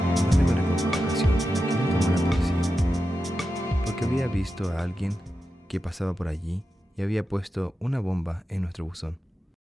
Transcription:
Already playing: C3 G3 A3 F4
0.01 F2
0.16 shaker
0.31 F2 D3 A#3 G4, kick, shaker
0.47 shaker
0.78 shaker
0.93 cross-stick, shaker
1.09 shaker
1.24 kick
1.40 shaker
1.55 shaker
1.70 shaker
1.86 F2
2.01 shaker
2.17 shaker
2.32 kick, cross-stick, shaker
2.63 shaker
2.78 F2 C3 G3 F4, kick, shaker
2.94 shaker
3.24 shaker
3.39 cross-stick, shaker
3.55 shaker
3.71 kick
3.86 shaker
4.02 F2, shaker
4.17 shaker
4.33 kick
4.48 shaker
4.64 shaker
4.79 cross-stick, shaker
4.95 F2
5.10 shaker
5.26 F2 F3 A#3 F4, kick, shaker
5.42 shaker
5.72 shaker
5.88 cross-stick, shaker
6.03 shaker
6.19 kick
6.34 shaker
6.50 shaker
6.60 shaker
6.66 shaker
6.68 shaker
6.70 shaker
6.72 shaker
6.74 shaker
6.77 shaker
6.79 shaker
6.97 shaker
7.12 A#2, shaker
7.27 kick, cross-stick, shaker
7.58 shaker

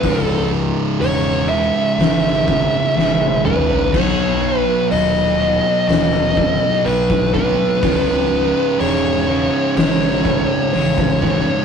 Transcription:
Already playing: B4
0.03 C#1 C#2 G#2 C#3, kick, open hi-hat
0.22 A4
1.00 E1 C#2 G#2 C#3 C#5, open hi-hat
1.49 C#2 G#2 C#3 E5
1.98 G#1 C#2 G#2 C#3, snare, open hi-hat
2.25 snare
2.48 kick
2.95 G#1 C#2 G#2 C#3, snare
3.21 high tom
3.44 C#2 G#2 C#3 B4, mid tom
3.70 floor tom
3.93 B1 B2 F#3 B3 C#5, kick, crash
4.59 B4
4.90 D#1 B2 F#3 B3 D#5, open hi-hat
5.39 B2 F#3 B3
5.88 D#1 B2 F#3 B3 D#5, snare, open hi-hat
6.37 kick
6.85 B1 B2 F#3 B3 B4, open hi-hat
7.10 kick
7.33 B2 F#3 B3 B4, kick
7.82 C#1 C#2 G#2 C#3, kick, open hi-hat
8.78 E1 C#2 G#2 C#3 C#5, open hi-hat
9.28 C#2 G#2 C#3
9.76 G#1 C#2 G#2 C#3 C#5, snare, open hi-hat
10.25 kick
10.73 A1 C#2 G#2 C#3 C#5, open hi-hat
10.98 kick
11.22 C#2 G#2 C#3, kick

